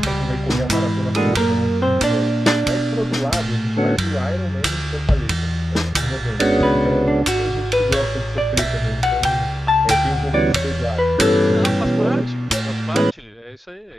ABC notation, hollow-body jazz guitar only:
X:1
M:4/4
L:1/8
Q:"Swing" 1/4=92
K:Amix
V:1 name="Hollow-body jazz guitar"
[G,G] [B,,B,] [E,E] [^G,^G] [^A,^A] [=C=c] [Dd] [Dd]- | [Dd]2 z6 | z4 B D F B | c d e f g a (3g f d |
c B A G2 z3 |]